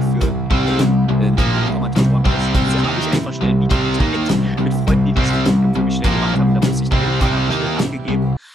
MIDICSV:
0, 0, Header, 1, 7, 480
1, 0, Start_track
1, 0, Tempo, 582524
1, 179, Time_signature, 4, 2, 24, 8
1, 6895, End_track
2, 0, Start_track
2, 0, Title_t, "Steel-string acoustic guitar"
2, 0, Program_c, 0, 25
2, 48, Note_on_c, 0, 67, 53
2, 59, Note_on_c, 0, 64, 46
2, 68, Note_on_c, 0, 60, 39
2, 166, Note_off_c, 0, 60, 0
2, 166, Note_on_c, 0, 48, 72
2, 170, Note_on_c, 0, 55, 75
2, 171, Note_off_c, 0, 67, 0
2, 172, Note_off_c, 0, 64, 0
2, 176, Note_on_c, 0, 60, 82
2, 180, Note_on_c, 0, 67, 82
2, 181, Note_on_c, 0, 64, 73
2, 520, Note_off_c, 0, 67, 0
2, 530, Note_off_c, 0, 64, 0
2, 530, Note_on_c, 0, 67, 55
2, 533, Note_off_c, 0, 48, 0
2, 535, Note_off_c, 0, 55, 0
2, 537, Note_off_c, 0, 60, 0
2, 540, Note_on_c, 0, 64, 44
2, 552, Note_on_c, 0, 60, 41
2, 646, Note_off_c, 0, 60, 0
2, 647, Note_on_c, 0, 48, 76
2, 651, Note_off_c, 0, 64, 0
2, 653, Note_on_c, 0, 55, 79
2, 655, Note_off_c, 0, 67, 0
2, 656, Note_on_c, 0, 60, 78
2, 661, Note_on_c, 0, 64, 78
2, 665, Note_on_c, 0, 67, 87
2, 1006, Note_off_c, 0, 67, 0
2, 1013, Note_off_c, 0, 48, 0
2, 1016, Note_off_c, 0, 55, 0
2, 1016, Note_on_c, 0, 67, 49
2, 1018, Note_off_c, 0, 60, 0
2, 1020, Note_off_c, 0, 64, 0
2, 1031, Note_on_c, 0, 64, 43
2, 1043, Note_on_c, 0, 60, 38
2, 1250, Note_off_c, 0, 67, 0
2, 1260, Note_on_c, 0, 67, 54
2, 1265, Note_off_c, 0, 64, 0
2, 1271, Note_off_c, 0, 60, 0
2, 1276, Note_on_c, 0, 64, 48
2, 1288, Note_on_c, 0, 60, 44
2, 1369, Note_off_c, 0, 60, 0
2, 1371, Note_on_c, 0, 55, 58
2, 1379, Note_off_c, 0, 64, 0
2, 1379, Note_on_c, 0, 60, 59
2, 1380, Note_off_c, 0, 67, 0
2, 1389, Note_on_c, 0, 64, 56
2, 1396, Note_on_c, 0, 67, 62
2, 1490, Note_off_c, 0, 67, 0
2, 1495, Note_off_c, 0, 55, 0
2, 1499, Note_off_c, 0, 60, 0
2, 1500, Note_on_c, 0, 67, 45
2, 1504, Note_off_c, 0, 64, 0
2, 1515, Note_on_c, 0, 64, 41
2, 1524, Note_on_c, 0, 60, 37
2, 1620, Note_off_c, 0, 67, 0
2, 1620, Note_on_c, 0, 48, 70
2, 1621, Note_off_c, 0, 60, 0
2, 1627, Note_off_c, 0, 64, 0
2, 1627, Note_on_c, 0, 55, 74
2, 1631, Note_on_c, 0, 60, 76
2, 1638, Note_on_c, 0, 64, 75
2, 1639, Note_on_c, 0, 67, 79
2, 1733, Note_off_c, 0, 67, 0
2, 1740, Note_off_c, 0, 48, 0
2, 1743, Note_off_c, 0, 55, 0
2, 1743, Note_on_c, 0, 67, 50
2, 1745, Note_off_c, 0, 60, 0
2, 1746, Note_off_c, 0, 64, 0
2, 1756, Note_on_c, 0, 64, 50
2, 1766, Note_on_c, 0, 60, 45
2, 1856, Note_off_c, 0, 60, 0
2, 1856, Note_on_c, 0, 55, 54
2, 1861, Note_off_c, 0, 67, 0
2, 1864, Note_off_c, 0, 64, 0
2, 1866, Note_on_c, 0, 60, 49
2, 1879, Note_on_c, 0, 67, 59
2, 1964, Note_off_c, 0, 67, 0
2, 1974, Note_on_c, 0, 67, 45
2, 1977, Note_off_c, 0, 55, 0
2, 1982, Note_off_c, 0, 60, 0
2, 1991, Note_on_c, 0, 64, 45
2, 2000, Note_on_c, 0, 60, 38
2, 2091, Note_on_c, 0, 48, 74
2, 2092, Note_off_c, 0, 60, 0
2, 2095, Note_off_c, 0, 64, 0
2, 2097, Note_off_c, 0, 67, 0
2, 2098, Note_on_c, 0, 55, 75
2, 2102, Note_on_c, 0, 60, 82
2, 2105, Note_on_c, 0, 64, 85
2, 2107, Note_on_c, 0, 67, 84
2, 2445, Note_off_c, 0, 67, 0
2, 2455, Note_off_c, 0, 48, 0
2, 2455, Note_on_c, 0, 67, 51
2, 2458, Note_off_c, 0, 55, 0
2, 2458, Note_off_c, 0, 64, 0
2, 2460, Note_off_c, 0, 60, 0
2, 2468, Note_on_c, 0, 64, 43
2, 2480, Note_on_c, 0, 60, 41
2, 2574, Note_off_c, 0, 60, 0
2, 2577, Note_off_c, 0, 64, 0
2, 2577, Note_off_c, 0, 67, 0
2, 2578, Note_on_c, 0, 48, 72
2, 2581, Note_on_c, 0, 55, 85
2, 2583, Note_on_c, 0, 60, 82
2, 2587, Note_on_c, 0, 64, 76
2, 2593, Note_on_c, 0, 67, 88
2, 3158, Note_off_c, 0, 67, 0
2, 3168, Note_on_c, 0, 67, 52
2, 3177, Note_off_c, 0, 64, 0
2, 3178, Note_off_c, 0, 48, 0
2, 3180, Note_off_c, 0, 55, 0
2, 3181, Note_off_c, 0, 60, 0
2, 3187, Note_on_c, 0, 64, 47
2, 3194, Note_on_c, 0, 60, 45
2, 3293, Note_off_c, 0, 67, 0
2, 3294, Note_on_c, 0, 55, 54
2, 3295, Note_off_c, 0, 60, 0
2, 3299, Note_off_c, 0, 64, 0
2, 3304, Note_on_c, 0, 60, 64
2, 3309, Note_on_c, 0, 64, 59
2, 3316, Note_on_c, 0, 67, 64
2, 3406, Note_off_c, 0, 67, 0
2, 3416, Note_off_c, 0, 55, 0
2, 3420, Note_off_c, 0, 64, 0
2, 3421, Note_off_c, 0, 60, 0
2, 3430, Note_on_c, 0, 64, 41
2, 3439, Note_on_c, 0, 60, 42
2, 3535, Note_on_c, 0, 48, 66
2, 3537, Note_off_c, 0, 60, 0
2, 3538, Note_off_c, 0, 64, 0
2, 3544, Note_on_c, 0, 55, 67
2, 3547, Note_on_c, 0, 60, 83
2, 3548, Note_on_c, 0, 64, 78
2, 3553, Note_on_c, 0, 67, 74
2, 3640, Note_off_c, 0, 67, 0
2, 3650, Note_on_c, 0, 67, 55
2, 3657, Note_off_c, 0, 48, 0
2, 3657, Note_off_c, 0, 64, 0
2, 3661, Note_off_c, 0, 55, 0
2, 3663, Note_off_c, 0, 60, 0
2, 3667, Note_on_c, 0, 64, 44
2, 3677, Note_on_c, 0, 60, 46
2, 3764, Note_on_c, 0, 55, 57
2, 3767, Note_off_c, 0, 60, 0
2, 3774, Note_off_c, 0, 67, 0
2, 3776, Note_off_c, 0, 64, 0
2, 3777, Note_on_c, 0, 60, 59
2, 3786, Note_on_c, 0, 64, 56
2, 3789, Note_on_c, 0, 67, 58
2, 3880, Note_off_c, 0, 67, 0
2, 3890, Note_on_c, 0, 67, 47
2, 3891, Note_off_c, 0, 55, 0
2, 3894, Note_off_c, 0, 64, 0
2, 3898, Note_off_c, 0, 60, 0
2, 3904, Note_on_c, 0, 64, 49
2, 3911, Note_on_c, 0, 60, 40
2, 4013, Note_off_c, 0, 60, 0
2, 4013, Note_off_c, 0, 64, 0
2, 4014, Note_off_c, 0, 67, 0
2, 4014, Note_on_c, 0, 48, 77
2, 4017, Note_on_c, 0, 55, 79
2, 4023, Note_on_c, 0, 60, 78
2, 4023, Note_on_c, 0, 64, 80
2, 4027, Note_on_c, 0, 67, 84
2, 4362, Note_off_c, 0, 67, 0
2, 4372, Note_on_c, 0, 67, 44
2, 4375, Note_off_c, 0, 64, 0
2, 4376, Note_off_c, 0, 48, 0
2, 4378, Note_off_c, 0, 55, 0
2, 4381, Note_off_c, 0, 60, 0
2, 4385, Note_on_c, 0, 64, 48
2, 4392, Note_on_c, 0, 60, 39
2, 4492, Note_off_c, 0, 64, 0
2, 4494, Note_off_c, 0, 60, 0
2, 4494, Note_on_c, 0, 48, 73
2, 4495, Note_off_c, 0, 67, 0
2, 4497, Note_on_c, 0, 55, 73
2, 4502, Note_on_c, 0, 64, 72
2, 4504, Note_on_c, 0, 60, 76
2, 4508, Note_on_c, 0, 67, 84
2, 5089, Note_off_c, 0, 67, 0
2, 5096, Note_off_c, 0, 48, 0
2, 5097, Note_off_c, 0, 55, 0
2, 5099, Note_on_c, 0, 67, 49
2, 5100, Note_off_c, 0, 64, 0
2, 5101, Note_off_c, 0, 60, 0
2, 5111, Note_on_c, 0, 64, 51
2, 5122, Note_on_c, 0, 60, 45
2, 5205, Note_off_c, 0, 60, 0
2, 5207, Note_on_c, 0, 55, 54
2, 5214, Note_off_c, 0, 64, 0
2, 5215, Note_on_c, 0, 60, 58
2, 5218, Note_off_c, 0, 67, 0
2, 5224, Note_on_c, 0, 64, 62
2, 5232, Note_on_c, 0, 67, 62
2, 5322, Note_off_c, 0, 67, 0
2, 5332, Note_on_c, 0, 67, 47
2, 5333, Note_off_c, 0, 55, 0
2, 5336, Note_off_c, 0, 60, 0
2, 5337, Note_off_c, 0, 64, 0
2, 5347, Note_on_c, 0, 64, 42
2, 5354, Note_on_c, 0, 60, 37
2, 5455, Note_off_c, 0, 67, 0
2, 5455, Note_on_c, 0, 48, 73
2, 5457, Note_off_c, 0, 60, 0
2, 5460, Note_off_c, 0, 64, 0
2, 5462, Note_on_c, 0, 55, 75
2, 5467, Note_on_c, 0, 60, 75
2, 5470, Note_on_c, 0, 64, 75
2, 5473, Note_on_c, 0, 67, 80
2, 5567, Note_off_c, 0, 67, 0
2, 5576, Note_off_c, 0, 48, 0
2, 5577, Note_on_c, 0, 67, 49
2, 5580, Note_off_c, 0, 55, 0
2, 5583, Note_off_c, 0, 60, 0
2, 5584, Note_off_c, 0, 64, 0
2, 5593, Note_on_c, 0, 64, 46
2, 5602, Note_on_c, 0, 60, 46
2, 5694, Note_on_c, 0, 55, 50
2, 5697, Note_off_c, 0, 60, 0
2, 5697, Note_off_c, 0, 67, 0
2, 5701, Note_off_c, 0, 64, 0
2, 5707, Note_on_c, 0, 60, 55
2, 5711, Note_on_c, 0, 64, 56
2, 5722, Note_on_c, 0, 67, 56
2, 5800, Note_off_c, 0, 67, 0
2, 5810, Note_on_c, 0, 67, 47
2, 5811, Note_off_c, 0, 64, 0
2, 5816, Note_off_c, 0, 55, 0
2, 5821, Note_on_c, 0, 64, 43
2, 5822, Note_off_c, 0, 60, 0
2, 5834, Note_on_c, 0, 60, 38
2, 5930, Note_on_c, 0, 48, 72
2, 5931, Note_off_c, 0, 60, 0
2, 5933, Note_off_c, 0, 64, 0
2, 5934, Note_off_c, 0, 67, 0
2, 5934, Note_on_c, 0, 55, 67
2, 5941, Note_on_c, 0, 60, 79
2, 5943, Note_on_c, 0, 64, 82
2, 5947, Note_on_c, 0, 67, 82
2, 6283, Note_off_c, 0, 67, 0
2, 6293, Note_on_c, 0, 67, 52
2, 6294, Note_off_c, 0, 48, 0
2, 6296, Note_off_c, 0, 55, 0
2, 6296, Note_off_c, 0, 64, 0
2, 6299, Note_off_c, 0, 60, 0
2, 6306, Note_on_c, 0, 64, 49
2, 6315, Note_on_c, 0, 60, 39
2, 6415, Note_off_c, 0, 67, 0
2, 6416, Note_off_c, 0, 60, 0
2, 6416, Note_on_c, 0, 48, 68
2, 6422, Note_off_c, 0, 64, 0
2, 6425, Note_on_c, 0, 55, 73
2, 6426, Note_on_c, 0, 60, 73
2, 6430, Note_on_c, 0, 64, 79
2, 6434, Note_on_c, 0, 67, 75
2, 6763, Note_off_c, 0, 67, 0
2, 6773, Note_on_c, 0, 67, 49
2, 6777, Note_off_c, 0, 48, 0
2, 6780, Note_off_c, 0, 64, 0
2, 6781, Note_off_c, 0, 55, 0
2, 6782, Note_off_c, 0, 60, 0
2, 6790, Note_on_c, 0, 64, 42
2, 6799, Note_on_c, 0, 60, 39
2, 6895, Note_off_c, 0, 60, 0
2, 6895, Note_off_c, 0, 64, 0
2, 6895, Note_off_c, 0, 67, 0
2, 6895, End_track
3, 0, Start_track
3, 0, Title_t, "Overdriven electric guitar"
3, 0, Program_c, 1, 29
3, 0, Note_on_c, 1, 48, 54
3, 0, Note_on_c, 1, 55, 59
3, 130, Note_off_c, 1, 48, 0
3, 133, Note_off_c, 1, 55, 0
3, 175, Note_on_c, 1, 48, 51
3, 179, Note_on_c, 1, 55, 58
3, 369, Note_off_c, 1, 48, 0
3, 371, Note_off_c, 1, 55, 0
3, 414, Note_on_c, 1, 48, 83
3, 420, Note_on_c, 1, 55, 81
3, 424, Note_on_c, 1, 60, 80
3, 647, Note_off_c, 1, 48, 0
3, 652, Note_off_c, 1, 55, 0
3, 654, Note_off_c, 1, 60, 0
3, 657, Note_on_c, 1, 48, 57
3, 663, Note_on_c, 1, 55, 58
3, 850, Note_off_c, 1, 48, 0
3, 853, Note_off_c, 1, 55, 0
3, 899, Note_on_c, 1, 48, 56
3, 902, Note_on_c, 1, 55, 66
3, 1091, Note_off_c, 1, 48, 0
3, 1093, Note_off_c, 1, 55, 0
3, 1139, Note_on_c, 1, 46, 78
3, 1143, Note_on_c, 1, 53, 85
3, 1147, Note_on_c, 1, 58, 91
3, 1372, Note_off_c, 1, 46, 0
3, 1374, Note_off_c, 1, 53, 0
3, 1376, Note_off_c, 1, 58, 0
3, 1377, Note_on_c, 1, 48, 60
3, 1380, Note_on_c, 1, 55, 67
3, 1570, Note_off_c, 1, 48, 0
3, 1571, Note_off_c, 1, 55, 0
3, 1612, Note_on_c, 1, 48, 52
3, 1616, Note_on_c, 1, 55, 64
3, 1808, Note_off_c, 1, 48, 0
3, 1810, Note_off_c, 1, 55, 0
3, 1851, Note_on_c, 1, 48, 75
3, 1857, Note_on_c, 1, 55, 77
3, 1863, Note_on_c, 1, 60, 80
3, 2079, Note_off_c, 1, 48, 0
3, 2082, Note_off_c, 1, 55, 0
3, 2089, Note_off_c, 1, 60, 0
3, 2089, Note_on_c, 1, 48, 85
3, 2092, Note_on_c, 1, 55, 83
3, 2099, Note_on_c, 1, 60, 91
3, 2326, Note_off_c, 1, 48, 0
3, 2328, Note_off_c, 1, 55, 0
3, 2329, Note_on_c, 1, 51, 82
3, 2332, Note_off_c, 1, 60, 0
3, 2335, Note_on_c, 1, 58, 84
3, 2339, Note_on_c, 1, 63, 99
3, 2567, Note_off_c, 1, 51, 0
3, 2570, Note_off_c, 1, 58, 0
3, 2572, Note_off_c, 1, 63, 0
3, 2811, Note_on_c, 1, 48, 59
3, 2813, Note_on_c, 1, 55, 61
3, 3007, Note_off_c, 1, 48, 0
3, 3008, Note_off_c, 1, 55, 0
3, 3045, Note_on_c, 1, 48, 78
3, 3052, Note_on_c, 1, 55, 78
3, 3054, Note_on_c, 1, 60, 87
3, 3284, Note_off_c, 1, 48, 0
3, 3288, Note_off_c, 1, 55, 0
3, 3289, Note_off_c, 1, 60, 0
3, 3289, Note_on_c, 1, 51, 79
3, 3295, Note_on_c, 1, 58, 80
3, 3298, Note_on_c, 1, 63, 80
3, 3527, Note_off_c, 1, 51, 0
3, 3529, Note_off_c, 1, 58, 0
3, 3531, Note_off_c, 1, 63, 0
3, 3535, Note_on_c, 1, 55, 57
3, 3536, Note_on_c, 1, 48, 52
3, 3729, Note_off_c, 1, 48, 0
3, 3729, Note_off_c, 1, 55, 0
3, 3772, Note_on_c, 1, 48, 57
3, 3778, Note_on_c, 1, 55, 57
3, 3967, Note_off_c, 1, 48, 0
3, 3970, Note_off_c, 1, 55, 0
3, 4014, Note_on_c, 1, 48, 55
3, 4017, Note_on_c, 1, 55, 56
3, 4208, Note_off_c, 1, 48, 0
3, 4210, Note_off_c, 1, 55, 0
3, 4252, Note_on_c, 1, 48, 78
3, 4258, Note_on_c, 1, 55, 77
3, 4261, Note_on_c, 1, 60, 87
3, 4488, Note_off_c, 1, 48, 0
3, 4491, Note_off_c, 1, 55, 0
3, 4492, Note_off_c, 1, 60, 0
3, 4498, Note_on_c, 1, 48, 56
3, 4502, Note_on_c, 1, 55, 59
3, 4690, Note_off_c, 1, 48, 0
3, 4692, Note_off_c, 1, 55, 0
3, 4745, Note_on_c, 1, 48, 56
3, 4747, Note_on_c, 1, 55, 62
3, 4933, Note_off_c, 1, 48, 0
3, 4935, Note_off_c, 1, 55, 0
3, 4977, Note_on_c, 1, 46, 77
3, 4980, Note_on_c, 1, 53, 78
3, 4983, Note_on_c, 1, 58, 95
3, 5210, Note_off_c, 1, 46, 0
3, 5212, Note_off_c, 1, 53, 0
3, 5213, Note_off_c, 1, 58, 0
3, 5222, Note_on_c, 1, 48, 60
3, 5226, Note_on_c, 1, 55, 62
3, 5412, Note_off_c, 1, 48, 0
3, 5414, Note_off_c, 1, 55, 0
3, 5453, Note_on_c, 1, 48, 52
3, 5457, Note_on_c, 1, 55, 56
3, 5648, Note_off_c, 1, 48, 0
3, 5649, Note_off_c, 1, 55, 0
3, 5697, Note_on_c, 1, 48, 66
3, 5699, Note_on_c, 1, 55, 86
3, 5704, Note_on_c, 1, 60, 87
3, 5928, Note_off_c, 1, 48, 0
3, 5931, Note_off_c, 1, 55, 0
3, 5934, Note_off_c, 1, 60, 0
3, 5938, Note_on_c, 1, 48, 73
3, 5941, Note_on_c, 1, 55, 85
3, 5947, Note_on_c, 1, 60, 91
3, 6165, Note_off_c, 1, 48, 0
3, 6168, Note_on_c, 1, 51, 81
3, 6171, Note_off_c, 1, 55, 0
3, 6175, Note_off_c, 1, 60, 0
3, 6175, Note_on_c, 1, 58, 85
3, 6178, Note_on_c, 1, 63, 82
3, 6406, Note_off_c, 1, 51, 0
3, 6409, Note_off_c, 1, 58, 0
3, 6411, Note_off_c, 1, 63, 0
3, 6660, Note_on_c, 1, 48, 60
3, 6661, Note_on_c, 1, 55, 59
3, 6851, Note_off_c, 1, 48, 0
3, 6851, Note_off_c, 1, 55, 0
3, 6895, End_track
4, 0, Start_track
4, 0, Title_t, "Picked electric bass"
4, 0, Program_c, 2, 34
4, 0, Note_on_c, 2, 36, 67
4, 162, Note_off_c, 2, 36, 0
4, 179, Note_on_c, 2, 36, 67
4, 402, Note_off_c, 2, 36, 0
4, 420, Note_on_c, 2, 36, 87
4, 643, Note_off_c, 2, 36, 0
4, 666, Note_on_c, 2, 36, 67
4, 886, Note_off_c, 2, 36, 0
4, 906, Note_on_c, 2, 36, 70
4, 1126, Note_off_c, 2, 36, 0
4, 1139, Note_on_c, 2, 34, 84
4, 1362, Note_off_c, 2, 34, 0
4, 1389, Note_on_c, 2, 36, 74
4, 1607, Note_off_c, 2, 36, 0
4, 1632, Note_on_c, 2, 36, 75
4, 1849, Note_off_c, 2, 36, 0
4, 1858, Note_on_c, 2, 36, 78
4, 2082, Note_off_c, 2, 36, 0
4, 2097, Note_on_c, 2, 36, 82
4, 2321, Note_off_c, 2, 36, 0
4, 2338, Note_on_c, 2, 39, 84
4, 2561, Note_off_c, 2, 39, 0
4, 2822, Note_on_c, 2, 36, 74
4, 3044, Note_off_c, 2, 36, 0
4, 3056, Note_on_c, 2, 36, 80
4, 3280, Note_off_c, 2, 36, 0
4, 3298, Note_on_c, 2, 39, 89
4, 3521, Note_off_c, 2, 39, 0
4, 3549, Note_on_c, 2, 36, 71
4, 3767, Note_off_c, 2, 36, 0
4, 3782, Note_on_c, 2, 36, 72
4, 4003, Note_off_c, 2, 36, 0
4, 4023, Note_on_c, 2, 36, 68
4, 4244, Note_off_c, 2, 36, 0
4, 4261, Note_on_c, 2, 36, 81
4, 4483, Note_off_c, 2, 36, 0
4, 4503, Note_on_c, 2, 36, 65
4, 4724, Note_off_c, 2, 36, 0
4, 4743, Note_on_c, 2, 36, 65
4, 4964, Note_off_c, 2, 36, 0
4, 4982, Note_on_c, 2, 34, 77
4, 5203, Note_off_c, 2, 34, 0
4, 5223, Note_on_c, 2, 36, 73
4, 5444, Note_off_c, 2, 36, 0
4, 5459, Note_on_c, 2, 36, 72
4, 5682, Note_off_c, 2, 36, 0
4, 5703, Note_on_c, 2, 36, 79
4, 5924, Note_off_c, 2, 36, 0
4, 5943, Note_on_c, 2, 36, 82
4, 6164, Note_off_c, 2, 36, 0
4, 6171, Note_on_c, 2, 39, 84
4, 6397, Note_off_c, 2, 39, 0
4, 6659, Note_on_c, 2, 36, 74
4, 6882, Note_off_c, 2, 36, 0
4, 6895, End_track
5, 0, Start_track
5, 0, Title_t, "Muted overdriven electric guitar strokes"
5, 2572, Note_on_c, 9, 29, 54
5, 2654, Note_off_c, 9, 29, 0
5, 6422, Note_on_c, 9, 29, 47
5, 6505, Note_off_c, 9, 29, 0
5, 6895, End_track
6, 0, Start_track
6, 0, Title_t, "Muted picked electric bass strokes"
6, 2585, Note_on_c, 9, 29, 35
6, 2668, Note_off_c, 9, 29, 0
6, 6418, Note_on_c, 9, 29, 33
6, 6500, Note_off_c, 9, 29, 0
6, 6895, End_track
7, 0, Start_track
7, 0, Title_t, "Drums"
7, 175, Note_on_c, 9, 42, 61
7, 178, Note_on_c, 9, 36, 77
7, 258, Note_off_c, 9, 42, 0
7, 260, Note_off_c, 9, 36, 0
7, 418, Note_on_c, 9, 36, 93
7, 500, Note_off_c, 9, 36, 0
7, 544, Note_on_c, 9, 38, 27
7, 626, Note_off_c, 9, 38, 0
7, 652, Note_on_c, 9, 42, 58
7, 657, Note_on_c, 9, 38, 94
7, 734, Note_off_c, 9, 42, 0
7, 739, Note_off_c, 9, 38, 0
7, 1138, Note_on_c, 9, 36, 90
7, 1141, Note_on_c, 9, 42, 55
7, 1221, Note_off_c, 9, 36, 0
7, 1223, Note_off_c, 9, 42, 0
7, 1616, Note_on_c, 9, 42, 51
7, 1621, Note_on_c, 9, 38, 97
7, 1699, Note_off_c, 9, 42, 0
7, 1704, Note_off_c, 9, 38, 0
7, 1858, Note_on_c, 9, 36, 98
7, 1941, Note_off_c, 9, 36, 0
7, 2098, Note_on_c, 9, 36, 91
7, 2099, Note_on_c, 9, 42, 53
7, 2181, Note_off_c, 9, 36, 0
7, 2182, Note_off_c, 9, 42, 0
7, 2575, Note_on_c, 9, 42, 50
7, 2580, Note_on_c, 9, 38, 94
7, 2658, Note_off_c, 9, 42, 0
7, 2663, Note_off_c, 9, 38, 0
7, 3054, Note_on_c, 9, 42, 52
7, 3057, Note_on_c, 9, 36, 90
7, 3137, Note_off_c, 9, 42, 0
7, 3139, Note_off_c, 9, 36, 0
7, 3298, Note_on_c, 9, 36, 84
7, 3380, Note_off_c, 9, 36, 0
7, 3536, Note_on_c, 9, 42, 54
7, 3541, Note_on_c, 9, 38, 91
7, 3619, Note_off_c, 9, 42, 0
7, 3624, Note_off_c, 9, 38, 0
7, 4019, Note_on_c, 9, 36, 83
7, 4020, Note_on_c, 9, 42, 56
7, 4102, Note_off_c, 9, 36, 0
7, 4102, Note_off_c, 9, 42, 0
7, 4258, Note_on_c, 9, 36, 94
7, 4341, Note_off_c, 9, 36, 0
7, 4384, Note_on_c, 9, 38, 26
7, 4467, Note_off_c, 9, 38, 0
7, 4496, Note_on_c, 9, 42, 56
7, 4501, Note_on_c, 9, 38, 100
7, 4578, Note_off_c, 9, 42, 0
7, 4583, Note_off_c, 9, 38, 0
7, 4977, Note_on_c, 9, 42, 57
7, 4981, Note_on_c, 9, 36, 90
7, 5059, Note_off_c, 9, 42, 0
7, 5063, Note_off_c, 9, 36, 0
7, 5458, Note_on_c, 9, 42, 59
7, 5463, Note_on_c, 9, 38, 95
7, 5540, Note_off_c, 9, 42, 0
7, 5545, Note_off_c, 9, 38, 0
7, 5701, Note_on_c, 9, 36, 94
7, 5783, Note_off_c, 9, 36, 0
7, 5941, Note_on_c, 9, 42, 55
7, 5942, Note_on_c, 9, 36, 95
7, 6024, Note_off_c, 9, 36, 0
7, 6024, Note_off_c, 9, 42, 0
7, 6421, Note_on_c, 9, 42, 55
7, 6426, Note_on_c, 9, 38, 101
7, 6503, Note_off_c, 9, 42, 0
7, 6508, Note_off_c, 9, 38, 0
7, 6895, End_track
0, 0, End_of_file